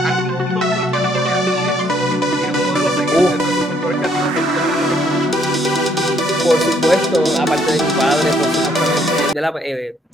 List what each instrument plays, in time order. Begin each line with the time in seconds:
Already playing: supersaw synth F#5
0.08 synth pluck C6
0.18 synth pluck F#4
0.29 synth pluck C5
0.40 synth pluck F#4
0.50 synth pluck F#5
0.61 synth pluck F#4, supersaw synth E5
0.72 synth pluck A5
0.83 synth pluck F#4
0.93 supersaw synth D5, synth pluck C6
1.04 synth pluck F#4
1.15 synth pluck C5
1.25 synth pluck F#4
1.36 synth pluck F#5
1.47 synth pluck F#4
1.58 synth pluck A5
1.68 synth pluck F#4
1.79 synth pluck C6
1.90 synth pluck D4, supersaw synth B4
2.00 synth pluck B4
2.11 synth pluck D4
2.22 supersaw synth B4, synth pluck D5
2.33 synth pluck D4
2.43 synth pluck F#5
2.54 synth pluck D4, supersaw synth B4
2.65 synth pluck B5
2.75 synth pluck D4, supersaw synth D5
2.86 synth pluck B4
2.97 synth pluck D4
3.07 supersaw synth D5, synth pluck D5
3.18 synth pluck D4
3.29 synth pluck F#5
3.40 synth pluck D4, supersaw synth B4
3.50 synth pluck B5
3.61 synth pluck D4, noise sweep
3.72 synth pluck B4
3.83 synth pluck D4
3.93 synth pluck D5
4.04 synth pluck D4, supersaw synth F#4
4.15 synth pluck F#5
4.26 synth pluck D4
4.36 supersaw synth E4, synth pluck B5
4.47 synth pluck D4
4.58 synth pluck B4
4.69 synth pluck D4
4.79 synth pluck D5
4.90 synth pluck D4
5.01 synth pluck F#5
5.11 synth pluck D4
5.22 synth pluck B5
5.33 synth pluck E4, supersaw synth G4 B4, closed hi-hat, riser
5.43 synth pluck G4, closed hi-hat
5.54 analog synth bass E1, synth pluck E4, open hi-hat
5.65 supersaw synth G4 B4, synth pluck B4, closed hi-hat
5.75 synth pluck E4, closed hi-hat
5.86 synth pluck E5, closed hi-hat
5.97 analog synth bass E1, synth pluck E4, supersaw synth G4 B4, open hi-hat
6.08 synth pluck F#5, closed hi-hat
6.18 synth pluck E4, supersaw synth B4 D5, closed hi-hat
6.29 synth pluck G4, closed hi-hat
6.40 analog synth bass E1, synth pluck E4, open hi-hat
6.50 synth pluck B4, supersaw synth B4 D5, closed hi-hat
6.61 synth pluck E4, closed hi-hat
6.72 synth pluck E5, closed hi-hat
6.83 analog synth bass E2, synth pluck E4, supersaw synth G4 B4, open hi-hat
6.93 synth pluck F#5, closed hi-hat
7.04 synth pluck E4, closed hi-hat
7.15 synth pluck G4, closed hi-hat
7.26 analog synth bass E1, synth pluck E4, open hi-hat
7.36 synth pluck B4, closed hi-hat
7.47 synth pluck E4, supersaw synth F#4 A4, closed hi-hat
7.58 synth pluck E5, closed hi-hat
7.68 analog synth bass E1, synth pluck E4, open hi-hat
7.79 supersaw synth E4 G4, synth pluck F#5, closed hi-hat
7.90 synth pluck E4, closed hi-hat
8.01 synth pluck G4, closed hi-hat
8.11 analog synth bass E1, synth pluck E4, open hi-hat
8.22 synth pluck B4, closed hi-hat
8.33 synth pluck E4, closed hi-hat
8.43 synth pluck E5, closed hi-hat
8.54 analog synth bass E2, synth pluck E4, open hi-hat
8.65 synth pluck F#5, closed hi-hat
8.75 synth pluck D4, supersaw synth B4 D5, closed hi-hat
8.86 synth pluck B4, closed hi-hat
8.97 analog synth bass G1, synth pluck D4, open hi-hat
9.07 supersaw synth B4 D5, synth pluck D5, closed hi-hat
9.18 synth pluck D4, closed hi-hat
9.29 synth pluck G5, closed hi-hat